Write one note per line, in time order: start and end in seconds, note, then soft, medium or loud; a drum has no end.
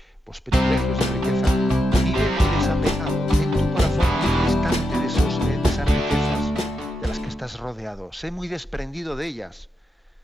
0.53 1.27 C2 medium
0.53 0.76 C3 medium
0.53 0.74 C3 medium
0.53 0.74 G3 medium
0.53 0.76 G3 medium
0.53 0.76 C4 medium
0.53 0.75 C4 loud
0.53 0.76 E4 medium
0.53 0.77 G4 medium
0.53 kick loud
0.53 closed hi-hat medium
0.77 0.97 C3 soft
0.77 0.97 G3 medium
0.77 1.01 E4 soft
0.77 1.01 G4 medium
0.77 closed hi-hat medium
0.81 1.02 C4 soft
0.99 1.20 C3 medium
0.99 1.20 G3 medium
0.99 1.23 G3 medium
0.99 1.24 C4 medium
0.99 1.24 E4 medium
0.99 snare loud
0.99 closed hi-hat medium
1.03 1.24 G4 medium
1.22 1.43 C3 medium
1.22 1.44 G3 medium
1.22 1.44 E4 soft
1.22 1.44 G4 medium
1.22 closed hi-hat medium
1.27 1.43 C4 soft
1.44 1.68 C3 medium
1.44 1.67 C3 medium
1.44 1.68 G3 medium
1.44 1.67 G3 medium
1.44 1.68 C4 medium
1.44 1.68 E4 medium
1.44 1.68 G4 medium
1.44 kick loud
1.44 closed hi-hat medium
1.69 1.79 C2 medium
1.69 1.91 C3 medium
1.69 1.90 G3 medium
1.69 1.91 C4 soft
1.69 1.92 E4 medium
1.69 1.92 G4 medium
1.69 closed hi-hat medium
1.91 2.11 C2 medium
1.91 2.13 C3 medium
1.91 2.15 G3 medium
1.91 2.13 G3 medium
1.91 2.15 C4 medium
1.91 2.15 E4 medium
1.91 2.14 G4 medium
1.91 kick medium
1.91 snare loud
1.91 closed hi-hat medium
2.14 2.25 G#1 medium
2.14 2.37 C3 medium
2.14 2.37 G3 medium
2.14 2.38 C4 medium
2.14 2.39 C4 soft
2.14 2.39 E4 medium
2.14 2.39 G4 soft
2.14 closed hi-hat medium
2.37 2.60 G2 medium
2.37 2.62 G2 medium
2.37 2.60 D3 medium
2.37 2.62 D3 medium
2.37 2.60 G3 medium
2.37 2.62 G3 medium
2.37 2.62 C4 medium
2.37 2.62 D4 medium
2.37 2.61 G4 loud
2.37 kick loud
2.37 closed hi-hat medium
2.41 3.13 G1 loud
2.61 2.83 G2 medium
2.61 2.83 D3 medium
2.61 2.81 G3 soft
2.61 2.83 C4 medium
2.61 2.83 D4 soft
2.61 2.83 G4 medium
2.61 closed hi-hat medium
2.83 3.05 G2 medium
2.83 3.06 D3 medium
2.83 3.07 G3 medium
2.83 3.07 C4 medium
2.83 3.07 D4 medium
2.83 3.06 G4 medium
2.83 snare loud
2.83 closed hi-hat medium
3.07 3.28 G2 medium
3.07 3.28 D3 medium
3.07 3.28 G3 soft
3.07 3.29 C4 soft
3.07 3.29 D4 soft
3.07 3.30 G4 soft
3.07 closed hi-hat medium
3.28 3.53 G2 medium
3.28 3.52 G2 medium
3.28 3.53 D3 medium
3.28 3.51 D3 medium
3.28 3.54 G3 medium
3.28 3.54 C4 medium
3.28 3.53 D4 medium
3.28 3.53 G4 medium
3.33 kick medium
3.33 closed hi-hat medium
3.53 3.64 G1 medium
3.53 3.75 G2 medium
3.53 3.75 D3 medium
3.53 3.75 G3 soft
3.53 3.77 C4 soft
3.53 3.77 D4 medium
3.53 3.76 G4 soft
3.53 closed hi-hat medium
3.77 3.98 F#1 medium
3.77 3.98 G2 medium
3.77 3.99 D3 medium
3.77 4.01 G3 medium
3.77 4.01 C4 medium
3.77 4.00 D4 medium
3.77 4.00 G4 medium
3.77 kick medium
3.77 snare medium
3.77 closed hi-hat medium
4.00 4.11 E1 medium
4.00 4.23 E2 medium
4.00 4.23 B2 medium
4.00 4.23 E3 medium
4.00 4.21 E3 soft
4.00 4.21 G3 medium
4.00 4.22 D4 medium
4.00 4.22 E4 medium
4.00 kick loud
4.00 closed hi-hat medium
4.21 4.46 E2 medium
4.21 4.46 B2 medium
4.21 4.46 E3 medium
4.21 4.46 G3 medium
4.21 4.46 D4 medium
4.21 4.44 E4 medium
4.25 4.99 E1 loud
4.25 4.46 B2 medium
4.25 4.47 E3 medium
4.25 closed hi-hat medium
4.46 4.68 E2 medium
4.46 4.69 B2 medium
4.46 4.67 E3 soft
4.46 4.67 G3 medium
4.46 4.69 D4 medium
4.46 4.69 E4 medium
4.46 closed hi-hat medium
4.68 4.91 E2 medium
4.68 4.91 B2 medium
4.68 4.91 E3 medium
4.68 4.90 G3 medium
4.68 4.90 D4 medium
4.68 4.89 E4 medium
4.68 snare loud
4.68 closed hi-hat medium
4.90 5.14 E3 soft
4.90 5.14 G3 soft
4.90 5.14 D4 medium
4.90 5.15 E4 medium
4.94 5.15 E2 medium
4.94 5.15 B2 medium
4.94 closed hi-hat medium
5.14 5.39 E2 medium
5.14 5.38 E2 medium
5.14 5.39 B2 medium
5.14 5.38 B2 medium
5.14 5.40 E3 medium
5.14 5.40 G3 medium
5.14 5.39 D4 medium
5.14 5.38 E4 medium
5.18 kick loud
5.18 closed hi-hat medium
5.39 5.51 E1 medium
5.39 5.62 E2 medium
5.39 5.62 B2 medium
5.39 5.62 E3 soft
5.39 5.63 G3 medium
5.39 5.64 D4 medium
5.39 5.63 E4 medium
5.39 closed hi-hat medium
5.63 5.83 E1 medium
5.63 5.85 E2 medium
5.63 5.86 B2 medium
5.63 5.87 E3 medium
5.63 5.87 G3 medium
5.63 5.88 D4 medium
5.63 5.87 E4 medium
5.63 kick medium
5.63 snare loud
5.63 closed hi-hat medium
5.86 5.97 D2 medium
5.86 6.08 D3 medium
5.86 6.09 A3 medium
5.86 6.10 A3 medium
5.86 6.09 D4 medium
5.86 6.10 D4 soft
5.86 6.11 F#4 medium
5.86 kick loud
5.86 closed hi-hat medium
6.09 6.85 D2 medium
6.09 6.31 D3 medium
6.09 6.34 D3 medium
6.09 6.31 A3 medium
6.09 6.34 A3 medium
6.09 6.32 D4 loud
6.09 6.33 D4 medium
6.09 6.32 F#4 medium
6.09 closed hi-hat medium
6.23 snare soft
6.32 6.54 D3 medium
6.32 6.54 A3 medium
6.32 6.55 A3 medium
6.32 6.56 D4 soft
6.32 6.56 F#4 medium
6.32 closed hi-hat medium
6.56 6.77 D3 medium
6.56 6.80 D3 medium
6.56 6.77 A3 medium
6.56 6.80 A3 medium
6.56 6.80 D4 medium
6.56 6.79 F#4 medium
6.56 snare loud
6.56 closed hi-hat medium
6.79 7.00 D3 medium
6.79 7.00 A3 medium
6.79 7.03 A3 soft
6.79 7.03 D4 soft
6.79 7.03 F#4 medium
6.79 closed hi-hat medium
7.04 7.25 D3 medium
7.04 7.27 D3 medium
7.04 7.25 A3 medium
7.04 7.27 A3 medium
7.04 7.27 D4 medium
7.04 7.26 F#4 medium
7.04 kick loud
7.04 snare medium
7.17 snare soft
7.26 7.36 D2 medium
7.26 7.47 D3 medium
7.26 7.48 A3 medium
7.26 7.50 A3 soft
7.26 7.50 D4 medium
7.26 7.50 F#4 medium
7.26 high tom medium
7.39 high tom medium
7.50 7.69 D2 medium
7.50 7.71 D3 medium
7.50 7.73 D3 medium
7.50 7.71 A3 medium
7.50 7.74 A3 medium
7.50 7.73 D4 medium
7.50 7.72 F#4 medium
7.50 kick medium
7.50 mid tom medium
7.64 mid tom medium
7.73 7.83 D2 medium
7.73 7.95 D3 medium
7.73 7.96 A3 medium
7.73 7.98 A3 soft
7.73 7.97 D4 medium
7.73 7.96 D4 medium
7.73 7.96 F#4 medium
7.73 floor tom medium
7.87 floor tom medium